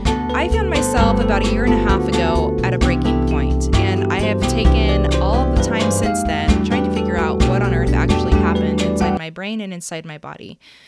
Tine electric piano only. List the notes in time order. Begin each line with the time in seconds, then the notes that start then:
Already playing: A3 B3
0.30 B4
0.54 A4
0.75 C5
0.98 A3 B3 B4
1.21 A4
1.46 G4
1.68 F4
1.92 F#4
2.81 E3 B3 D4
3.06 A4
3.31 G4
3.77 F#4
3.98 G4
4.23 C5
4.65 E3 D4 B4
4.89 D5
5.14 C5
5.60 B4
5.81 C5
6.03 G#3 A#3 D#4 G4 F5
6.48 G3 A3 D4 F#4
6.72 B4
6.97 A4
7.19 F#4
7.43 G4
7.64 B3
7.89 D4
8.10 F#4
8.31 G3 A3 D4 G4
8.55 B4
8.81 D5
9.00 G3 A3 D4 F#4 F#5